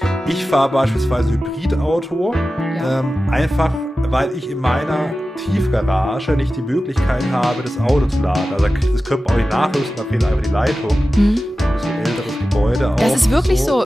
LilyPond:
<<
  \new Staff \with { instrumentName = "Tine electric piano" } { \time 5/4 \key fis \minor \tempo 4 = 130 e'8 fis'8 fis'8 e'8 fis'8 e'8 e'8 d'8 e'8 fis'8 | e'8 d'8 e'8 d'8 d'8 d'8 d'8 e'8 fis'8 fis'8 | e'8 fis'8 fis'8 e'8 fis'8 e'8 e'8 d'8 e'8 fis'8 | e'8 cis'8 e'8 cis'8 cis'8 cis'8 cis'8 e'8 fis'8 fis'8 |
e'8 fis'8 fis'8 e'8 fis'8 e'8 e'8 d'8 e'8 fis'8 | e'8 d'8 e'8 d'8 d'8 d'8 d'8 e'8 fis'8 fis'8 | }
  \new Staff \with { instrumentName = "Grand piano" } { \time 5/4 \key fis \minor <fis b e'>1~ <fis b e'>4 | <e a d'>1~ <e a d'>4 | <e a d'>1~ <e a d'>4 | <e a cis'>1~ <e a cis'>4 |
<e a cis'>1~ <e a cis'>4 | <e a d'>1~ <e a d'>4 | }
  \new Staff \with { instrumentName = "Fretless electric bass" } { \clef bass \time 5/4 \key fis \minor fis,16 r16 fis8 r8. a,16 cis,8 cis,8 r8 cis,8 r4 | e,16 r16 e8 r8. g,16 b,,8 b,,8 r8 b,,8 r4 | e,16 r16 e8 r8. g,16 b,,8 b,,8 r8 b,,8 r4 | fis,16 r16 fis8 r8. a,16 cis,8 cis,8 r8 cis,8 r4 |
fis,16 r16 fis8 r8. a,16 cis,8 cis,8 r8 cis,8 r4 | e,16 r16 e8 r8. g,16 b,,8 b,,8 r8 b,,8 r4 | }
  \new DrumStaff \with { instrumentName = "Drums" } \drummode { \time 5/4 r4 r4 r4 r4 r4 | r4 r4 r4 r4 r4 | r4 r4 r4 r4 r4 | <hh bd>8 <hh sn>8 <hh sn>8 hh8 <hh bd sn>8 hh8 <hh sn>8 <hh bd sn>8 <hh bd>8 hh8 |
<hh bd>8 hh8 <hh sn>8 hh8 <hh bd sn>8 hh8 <hh sn>8 <hh bd sn>8 <hh bd sn>8 hh8 | <hh bd>8 <hh sn>8 <hh sn>8 <hh sn>8 <hh bd>8 hh8 <hh sn>8 <hh bd sn>8 <hh bd>8 hh8 | }
>>